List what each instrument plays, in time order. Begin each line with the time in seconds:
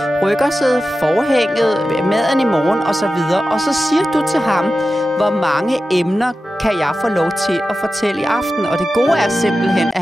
Already playing: harp D3 A3, oboe D4, flute F5
0.00 harp D5, clarinet D5
0.41 harp F5
0.80 harp A4
1.20 harp D5
1.59 harp D#3, oboe D#4, clarinet C5, flute G5
1.99 harp G3
2.38 clarinet A#4, harp C5
2.79 harp G5
3.18 harp G4
3.58 harp C5
3.97 harp D#3, clarinet C5
4.38 harp G3
5.18 harp G5
5.59 harp G4, clarinet G4
6.01 harp C5
6.43 harp G2, oboe G4, clarinet A4, flute G5
6.87 harp G3
7.29 harp D5
7.74 harp G5
8.17 french horn section D4, harp G4, oboe D5, flute D5, violin section D6
8.63 harp D5
9.04 double bass section A#1, timpani A#2, cello section A#2, harp A#2, viola section A#3 D4, violin section F4 A#4 G6, french horn section G4, flute G5, oboe G5
9.35 harp F3
9.62 harp D4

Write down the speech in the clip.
bryggerset, forhænget, maden i morgen og så videre. Og så siger du til ham, hvor mange emner kan jeg få lov til at fortælle i aften. Og det gode er simpelthen, at